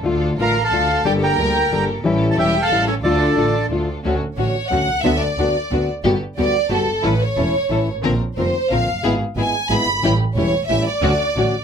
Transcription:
0.03 double bass D2, nylon-string guitar D3 A3 D4 F4, string section D4 F4 A4
0.38 double bass A1, nylon-string guitar D3 A3 D4 F4, string section D4 F4 A4, violin section A#4, bandoneon F5
0.43 bandoneon A#5
0.64 violin section A4, bandoneon F5 A5
0.71 double bass D2, nylon-string guitar D3 A3 D4 F4, string section D4 F4 A4
1.04 double bass G1, nylon-string guitar D3 G3 A#3 D4 A4, string section A#3 G4 A4, violin section G4, bandoneon D5 G5
1.23 violin section A#4, bandoneon G5 A#5
1.37 double bass D2, nylon-string guitar D3 G3 A#3 D4 A4, string section A#3 G4 A#4
1.71 double bass G1, nylon-string guitar D3 G3 A#3 D4 A4, string section A#3 G4 A4
2.03 double bass A1, nylon-string guitar E3 G3 C#4 E4, string section C#4 G4 A4
2.31 violin section A4, bandoneon A5
2.36 double bass E1, nylon-string guitar E3 G3 C#4 E4, string section C#4 G4 A4, violin section G4, bandoneon E5 G5
2.62 violin section A4, bandoneon F5 A5
2.70 double bass A1, nylon-string guitar E3 G3 C#4 E4, string section C#4 G4 A4
2.87 violin section C#4, bandoneon A4 C#5
3.03 double bass D2, nylon-string guitar D3 A3 D4 F4, string section D4 F4 A4, violin section D4, bandoneon A4 D5
3.36 double bass A1, nylon-string guitar D3 A3 D4 F4, string section D4 F4 A4
3.70 double bass D2, nylon-string guitar D3 A3 D4 F4, string section D4 F4 A4
4.03 double bass D2, nylon-string guitar D3 A3 C#4 F#4, string section C#4 D4 F#4
4.37 double bass A1, nylon-string guitar D3 A3 C#4 F#4, string section C#4 D4 F#4, violin section C#5
4.68 double bass D2, nylon-string guitar D3 A3 C#4 F#4, string section C#4 D4 F#4, violin section F#5
4.89 double bass C2
5.01 nylon-string guitar D3 B3 D4 F#4, string section B3 D4 F#4, violin section E5
5.05 double bass D2
5.20 violin section D5
5.38 double bass D2, nylon-string guitar D3 B3 D4 F#4, string section B3 D4 F#4
5.72 double bass D2, nylon-string guitar D3 B3 D4 F#4, string section B3 D4 F#4
6.04 double bass G1, nylon-string guitar G3 B3 F#4, string section B3 F#4 G4
6.38 double bass D2, nylon-string guitar G3 B3 F#4, string section B3 F#4 G4, violin section D5
6.70 double bass G1, nylon-string guitar G3 B3 F#4, string section B3 F#4 G4
6.74 violin section A4
6.87 double bass G1
7.03 double bass A1, nylon-string guitar E3 A3 C#4 E4, string section C#4 E4 A4, violin section B4
7.24 violin section C#5
7.37 double bass E1, nylon-string guitar E3 A3 C#4 E4, string section C#4 E4 A4
7.70 double bass A1, nylon-string guitar E3 A3 C#4 E4, string section C#4 E4 A4
7.88 double bass G#1
8.03 double bass A#1, nylon-string guitar D3 A#3 C4 F4, string section C4 D4 A#4
8.38 double bass F1, nylon-string guitar D3 A#3 C4 F4, string section C4 D4 A#4, violin section C5
8.71 double bass A#1, nylon-string guitar D3 A#3 C4 F4, string section C4 D4 A#4, violin section F5
8.88 double bass F#1
9.03 double bass G#1, nylon-string guitar G#3 B3 E4, string section B3 E4 G#4
9.37 double bass G#1, nylon-string guitar G#3 B3 E4, string section B3 E4 G#4, violin section G#5
9.70 double bass G#1, nylon-string guitar G#3 B3 E4, string section B3 E4 G#4, violin section B5
9.87 double bass G1
10.03 double bass A1, nylon-string guitar E3 G3 C#4 E4, string section A3 C#4 G4
10.36 double bass E1, nylon-string guitar E3 G3 C#4 E4, string section A3 C#4 G4, violin section C#5
10.67 double bass A1, nylon-string guitar E3 G3 C#4 E4, string section A3 C#4 G4, violin section E5
10.86 violin section D5
11.02 double bass D2, nylon-string guitar D3 A3 C#4 F#4, string section C#4 D4 F#4
11.36 double bass A1, nylon-string guitar D3 A3 C#4 F#4, string section C#4 D4 F#4

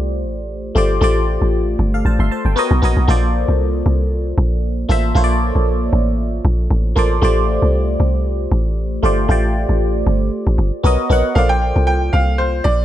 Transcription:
Already playing: log drum bass C2, fm electric piano A3 F4 G4 C5 D5
0.24 log drum bass A1
0.75 log drum bass G1, fm electric piano A3 F4 G4 C5 D5
1.01 log drum bass A1, fm electric piano A3 F4 G4 C5 D5
1.42 log drum bass A1
1.79 log drum bass G1
1.94 fm electric piano A4 F5
2.05 log drum bass A1, fm electric piano C5 A5
2.19 log drum bass G1, fm electric piano E5 C6
2.31 fm electric piano C5 A5
2.45 log drum bass G1, fm electric piano G5
2.56 fm electric piano B3 F#4 A#4 C#5 D#5
2.71 log drum bass B1
2.82 log drum bass A#1, fm electric piano B3 F#4 A#4 C#5 D#5
2.97 log drum bass B1
3.07 log drum bass A#1, fm electric piano A#3 F4 A4 C5 D5
3.48 log drum bass C2
3.86 log drum bass C2
4.38 log drum bass A#1
4.89 log drum bass A1, fm electric piano A#3 F4 A4 C5 E5
5.14 log drum bass A#1, fm electric piano A#3 F4 A4 C5 C#5
5.24 fm electric piano D5
5.55 log drum bass A#1
5.93 log drum bass A1
6.45 log drum bass A#1
6.71 log drum bass A1
6.96 log drum bass A1, fm electric piano A#3 F4 A4 C5 D5
7.22 log drum bass A1, fm electric piano A3 F4 G4 C5 D5
7.62 log drum bass C2
8.00 log drum bass C2
8.52 log drum bass A1
9.03 log drum bass G1, fm electric piano A3 F4 G4 C5 D5
9.28 log drum bass A1, fm electric piano A3 F4 G4 C5 D5
9.69 log drum bass A1
10.07 log drum bass G1
10.47 log drum bass A1
10.58 log drum bass G1
10.83 log drum bass B1, fm electric piano B3 F#4 A#4 C#5 D#5
11.09 log drum bass A#1, fm electric piano B3 F#4 A#4 C#5 F#5
11.35 log drum bass A#1, fm electric piano A#3 F4 A4 C5 D5, grand piano F5
11.49 grand piano G5
11.76 log drum bass C2
11.87 grand piano G5
12.13 log drum bass C2, grand piano F5
12.38 grand piano C5
12.64 log drum bass A#1, grand piano D5

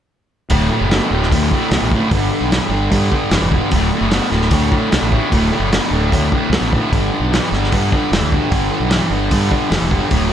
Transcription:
0.50 fingered electric bass D1, distorted electric guitar D2 A2, kick, open hi-hat
0.70 distorted electric guitar D2 A2
0.81 fingered electric bass F#1
0.90 distorted electric guitar D2 B2, snare, open hi-hat
1.10 fingered electric bass D1, distorted electric guitar D2 A2
1.23 snare
1.30 distorted electric guitar D2 A2, fingered electric bass D2, kick, open hi-hat
1.51 distorted electric guitar D2 A2, kick
1.71 fingered electric bass C2, distorted electric guitar D2 B2, snare, open hi-hat
1.82 fingered electric bass A1
1.92 distorted electric guitar D2 A2, kick
2.11 fingered electric bass G1, distorted electric guitar G2 D3, kick, open hi-hat
2.32 distorted electric guitar G2 D3
2.41 fingered electric bass B1
2.51 distorted electric guitar G2 E3, snare, open hi-hat
2.69 fingered electric bass G1, distorted electric guitar G2 D3
2.91 fingered electric bass G2, distorted electric guitar G2 D3, kick, open hi-hat
3.11 distorted electric guitar G2 D3, kick
3.30 fingered electric bass F1, distorted electric guitar G2 E3, snare, open hi-hat
3.41 fingered electric bass E1
3.51 distorted electric guitar G2 D3, kick
3.71 fingered electric bass D1, distorted electric guitar D2 A2, kick, open hi-hat
3.92 distorted electric guitar D2 A2
4.01 fingered electric bass F#1
4.11 distorted electric guitar D2 B2, snare, open hi-hat
4.30 fingered electric bass D1, distorted electric guitar D2 A2, snare
4.42 snare
4.51 distorted electric guitar D2 A2, fingered electric bass D2, kick, open hi-hat
4.71 distorted electric guitar D2 A2, kick
4.90 fingered electric bass C2, distorted electric guitar D2 B2, snare, open hi-hat
5.02 fingered electric bass A1
5.11 distorted electric guitar D2 A2, kick
5.32 fingered electric bass D1, distorted electric guitar D2 A2, kick, open hi-hat
5.52 distorted electric guitar D2 A2
5.60 fingered electric bass F#1
5.72 distorted electric guitar D2 B2, snare, open hi-hat
5.91 fingered electric bass D1, distorted electric guitar D2 A2
6.11 distorted electric guitar D2 A2, fingered electric bass D2, kick, open hi-hat
6.32 distorted electric guitar D2 A2, kick
6.50 fingered electric bass C2, distorted electric guitar D2 B2, snare, open hi-hat
6.61 fingered electric bass A1
6.73 distorted electric guitar D2 A2, kick
6.92 fingered electric bass G1, distorted electric guitar G2 D3, kick, open hi-hat
7.13 distorted electric guitar G2 D3
7.20 fingered electric bass B1
7.32 distorted electric guitar G2 E3, snare, open hi-hat
7.52 fingered electric bass G1, distorted electric guitar G2 D3, snare
7.64 snare
7.72 distorted electric guitar G2 D3, fingered electric bass G2, kick, open hi-hat
7.92 distorted electric guitar G2 D3, kick
8.12 fingered electric bass F1, distorted electric guitar G2 E3, snare, open hi-hat
8.21 fingered electric bass D2
8.32 distorted electric guitar G2 D3, kick
8.51 fingered electric bass G1, distorted electric guitar G2 D3, kick, open hi-hat
8.71 distorted electric guitar G2 D3
8.80 fingered electric bass B1
8.90 distorted electric guitar G2 E3, snare, open hi-hat
9.10 fingered electric bass G1, distorted electric guitar G2 D3
9.31 distorted electric guitar G2 D3, fingered electric bass G2, kick, open hi-hat
9.51 distorted electric guitar G2 D3, kick
9.70 fingered electric bass F1, distorted electric guitar G2 E3, snare, open hi-hat
9.82 fingered electric bass E1
9.91 distorted electric guitar G2 D3, kick
10.10 fingered electric bass D1, distorted electric guitar D2 A2, kick, open hi-hat
10.29 distorted electric guitar D2

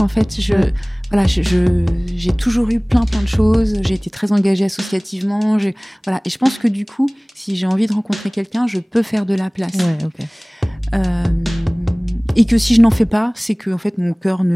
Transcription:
Already playing: 808-style bass G#1
0.00 closed hi-hat
0.21 808-style bass G#1, kick, closed hi-hat
0.41 closed hi-hat
0.52 808-style bass G#1, kick
0.63 808-style bass E1, kick, closed hi-hat
0.83 closed hi-hat
1.04 closed hi-hat
1.25 808-style bass B1, kick, closed hi-hat
1.46 snare, closed hi-hat
1.67 808-style bass E2, kick, closed hi-hat
1.87 808-style bass E1, kick, closed hi-hat
2.08 closed hi-hat
2.29 808-style bass E1, kick, closed hi-hat
2.50 closed hi-hat
2.71 closed hi-hat
2.92 808-style bass B1, kick, closed hi-hat
2.97 closed hi-hat
3.02 closed hi-hat
3.07 closed hi-hat
3.12 snare, closed hi-hat
3.33 808-style bass E2, kick, closed hi-hat
3.54 808-style bass E1, kick, closed hi-hat
3.75 closed hi-hat
3.85 808-style bass G#1, kick
3.96 closed hi-hat
4.17 closed hi-hat
4.38 closed hi-hat
4.58 closed hi-hat
4.79 snare, closed hi-hat
5.00 closed hi-hat
5.21 closed hi-hat
5.41 closed hi-hat
5.63 closed hi-hat
5.83 closed hi-hat
6.04 closed hi-hat
6.25 closed hi-hat
6.46 snare, closed hi-hat
6.67 closed hi-hat
6.88 closed hi-hat
7.08 closed hi-hat
7.29 closed hi-hat
7.50 closed hi-hat
7.71 closed hi-hat
7.92 closed hi-hat
8.12 snare, closed hi-hat
8.33 closed hi-hat
8.54 closed hi-hat
8.75 closed hi-hat
8.96 closed hi-hat
9.17 closed hi-hat
9.38 closed hi-hat
9.58 closed hi-hat
9.64 closed hi-hat
9.69 closed hi-hat
9.74 closed hi-hat
9.79 snare, closed hi-hat
10.00 closed hi-hat
10.21 closed hi-hat
10.42 closed hi-hat
10.62 808-style bass G#1, kick, closed hi-hat
10.83 closed hi-hat
11.04 closed hi-hat
11.25 808-style bass F#1, kick, closed hi-hat
11.46 snare, closed hi-hat
11.67 808-style bass G#1, kick, closed hi-hat
11.87 808-style bass G#1, kick, closed hi-hat
12.08 closed hi-hat
12.19 808-style bass B1
12.29 808-style bass G#1, kick, closed hi-hat
12.50 closed hi-hat
12.71 808-style bass F#1, closed hi-hat
12.92 808-style bass G#1, kick, closed hi-hat

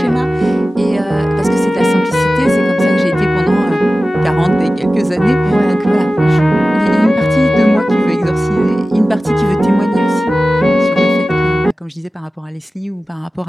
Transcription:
Already playing: trumpet G#4
0.07 grand piano D#2, trumpet F#4
0.41 grand piano F#3 G#3 A#3 B3 C#4
0.75 grand piano F#3 G#3 A#3 B3 C#4
1.04 trumpet G4
1.10 grand piano D#2, trumpet G#4
1.44 grand piano F#3 G#3 A#3 B3 C#4, trumpet A#4
1.77 grand piano F#3 G#3 A#3 B3 C#4, trumpet A#4
2.11 grand piano D#2, trumpet B4
2.44 grand piano F#3 G#3 A#3 B3 C#4, trumpet C#5
2.78 grand piano F#3 G#3 A#3 B3 C#4, trumpet C#5
3.12 grand piano D#2, trumpet F#4
3.46 grand piano F#3 G#3 A#3 B3 C#4, trumpet G#4
3.70 trumpet G#4
3.80 grand piano F#3 G#3 A#3 B3 C#4
4.03 trumpet F#4
4.14 grand piano D#2 D#3
4.48 grand piano F#3 G#3 A#3 B3 C#4
4.82 grand piano F#3 G#3 A#3 B3 C#4
5.17 grand piano D#2 D#3, trumpet F#4
5.50 grand piano F#3 G#3 A#3 B3 C#4, trumpet G#4
5.84 grand piano F#3 G#3 A#3 B3 C#4, trumpet G#4
6.17 grand piano D#2 D#3, trumpet F#4
6.39 trumpet D#4
6.51 grand piano F#3 G#3 A#3 B3 C#4
6.85 grand piano F#3 G#3 A#3 B3 C#4
7.07 trumpet C#5
7.20 grand piano D#2
7.53 grand piano F#3 G#3 A#3 B3 C#4
7.77 trumpet B4
7.88 grand piano F#3 G#3 A#3 B3 C#4, trumpet G#4
8.22 grand piano D#2, trumpet F#4
8.56 grand piano F#3 G#3 A#3 B3 C#4
8.91 grand piano F#3 G#3 A#3 B3 C#4
9.25 grand piano D#2, trumpet G#4
9.58 grand piano F#3 G#3 A#3 B3 C#4, trumpet A#4
9.93 grand piano F#3 G#3 A#3 B3 C#4, trumpet A#4
10.27 grand piano D#2 D#3, trumpet B4
10.61 grand piano F#3 G#3 A#3 B3 C#4, trumpet C#5
10.96 grand piano F#3 G#3 A#3 B3 C#4, trumpet C#5
11.29 grand piano D#2, trumpet F#4
11.64 grand piano F#3 G#3 A#3 B3 C#4, trumpet G#4

